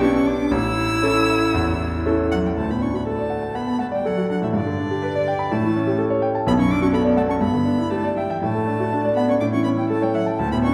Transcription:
Already playing: B1
0.00 B3 C#4 D4 G4 C#6
0.14 C#4 C#6
0.26 D4 D6
0.51 A1 E4 E6
1.03 C#4 E4 A4
1.54 E2
2.05 C#4 E4 A4
2.31 F#3 F#5
2.45 G3 G5
2.56 D2 A3 A5
2.69 A2 B3 B5
2.81 C#4 D4 C#6
2.93 B3 F#4 B5
3.06 A3 A4 A5
3.18 D5
3.30 F#5
3.42 A5
3.54 B3 F#5 B5
3.67 A5
3.79 A3 F#5 A5
3.91 G3 D5 G5
4.05 F#3 A4 F#5
4.17 F#4
4.29 F#3 D4 F#5
4.41 A2 E3 E5
4.53 G2 D3 D5
4.66 D3
4.79 D4
4.91 G4
5.02 B4
5.15 D5
5.28 G5
5.39 B5
5.51 A2 A3 A5
5.63 E3
5.76 C#4
5.87 G4
5.98 A4
6.10 C#5
6.22 G5
6.35 A5
6.46 B1 B3 B5
6.58 F#2 C#4 C#6
6.69 D4 D6
6.82 C#4 F#4 C#6
6.92 B3 A4 B5
7.04 D5
7.17 A3 F#5 A5
7.28 C#4 A5 C#6
7.40 G2 B3 B5
7.53 D3
7.65 D4
7.78 E4
7.90 A3 G4 A5
8.04 D5
8.15 G3 E5 G5
8.29 E3 E5 G5
8.41 A2 A3 A5
8.55 A3
8.67 D4
8.80 F#4
8.93 D4
9.04 D5
9.15 B3 F#5 B5
9.28 C#4 D5 C#6
9.40 A2 D4 D6
9.52 E3 C#4 C#6
9.64 B3 C#4 B5
9.77 G3 E4 G5
9.89 A3 A4 A5
10.01 G3 C#5 G5
10.13 F#3 E5 F#5
10.26 G3 G5 A5
10.38 D2 A3 A5
10.52 A2 B3 B5
10.63 C#4 D4 C#6

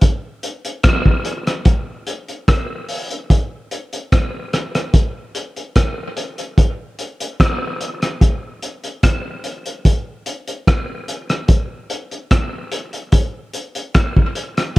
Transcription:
0.01 kick, closed hi-hat
0.43 closed hi-hat
0.65 closed hi-hat
0.83 kick, cross-stick, closed hi-hat
1.06 kick
1.25 closed hi-hat
1.47 cross-stick, closed hi-hat
1.65 kick, closed hi-hat
2.07 closed hi-hat
2.28 closed hi-hat
2.48 kick, cross-stick, closed hi-hat
2.89 open hi-hat
3.11 closed hi-hat
3.30 kick, closed hi-hat
3.71 closed hi-hat
3.93 closed hi-hat
4.12 kick, cross-stick, closed hi-hat
4.53 cross-stick, closed hi-hat
4.75 cross-stick, closed hi-hat
4.94 kick, closed hi-hat
5.35 closed hi-hat
5.56 closed hi-hat
5.76 kick, cross-stick, closed hi-hat
6.17 closed hi-hat
6.38 closed hi-hat
6.58 kick, closed hi-hat
6.99 closed hi-hat
7.20 closed hi-hat
7.40 kick, cross-stick, closed hi-hat
7.81 closed hi-hat
8.02 cross-stick, closed hi-hat
8.21 kick, closed hi-hat
8.62 closed hi-hat
8.84 closed hi-hat
9.03 kick, cross-stick, closed hi-hat
9.44 closed hi-hat
9.66 closed hi-hat
9.85 kick, closed hi-hat
10.26 closed hi-hat
10.48 closed hi-hat
10.67 kick, cross-stick, closed hi-hat
11.08 closed hi-hat
11.30 cross-stick, closed hi-hat
11.48 kick, closed hi-hat
11.90 closed hi-hat
12.11 closed hi-hat
12.31 kick, cross-stick, closed hi-hat
12.72 closed hi-hat
12.93 closed hi-hat
13.12 kick, closed hi-hat
13.54 closed hi-hat
13.75 closed hi-hat
13.94 kick, cross-stick, closed hi-hat
14.17 kick
14.35 closed hi-hat
14.57 cross-stick, closed hi-hat

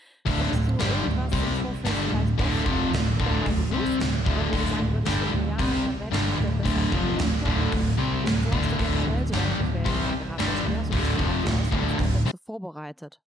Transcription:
0.25 D1 D2 A2 D3, kick, open hi-hat
0.52 D1 D2 A2
0.79 G1 G2 D3 G3, snare, open hi-hat
1.05 D1 D2 A2
1.32 C2 C3 G3 C4, kick, open hi-hat
1.58 muted fingered electric bass stroke, muted overdriven electric guitar stroke, muted distorted electric guitar stroke
1.84 G1 G2 D3 G3, snare, open hi-hat
2.11 D1 D2 A2
2.38 D1 D2 A2 D3, kick, open hi-hat
2.65 F1 F2 C3 F3, kick
2.92 D1 D2 A2, snare, open hi-hat
3.19 D1 D2 A2 D3, kick
3.45 D1 D2 A2, kick, open hi-hat
3.71 C2 C3 G3 C4
3.98 D1 D2 A2, snare, open hi-hat
4.25 D1 D2 A2 D3, kick
4.51 D1 D2 A2 D3, kick, open hi-hat
4.78 D1 D2 A2
5.05 G1 G2 D3 G3, snare, open hi-hat
5.32 D1 D2 A2
5.58 C2 C3 G3 C4, kick, open hi-hat
5.84 muted overdriven electric guitar stroke, muted fingered electric bass stroke, muted distorted electric guitar stroke
6.11 G1 G2 D3 G3, snare, open hi-hat
6.38 D1 D2 A2
6.63 D1 D2 A2 D3, kick, open hi-hat
6.91 F1 F2 C3 F3, kick
7.18 D1 D2 A2, snare, open hi-hat
7.45 D1 D2 A2 D3, kick
7.72 D1 D2 A2, kick, open hi-hat
7.97 C2 C3 G3 C4
8.24 D1 D2 A2, snare, open hi-hat
8.52 D1 D2 A2 D3, kick
8.79 D1 D2 A2 D3, kick, open hi-hat
9.05 D1 D2 A2
9.32 G1 G2 D3 G3, snare, open hi-hat
9.58 D1 D2 A2
9.84 C2 C3 G3 C4, kick, open hi-hat
10.12 muted overdriven electric guitar stroke, muted fingered electric bass stroke, muted distorted electric guitar stroke
10.38 G1 G2 D3 G3, snare, open hi-hat
10.65 D1 D2 A2
10.91 D1 D2 A2 D3, kick, open hi-hat
11.16 F1 F2 C3 F3, kick
11.43 D1 D2 A2, snare, open hi-hat
11.71 D1 D2 A2 D3, kick
11.99 D1 D2 A2, kick, open hi-hat
12.25 C2 C3 G3 C4

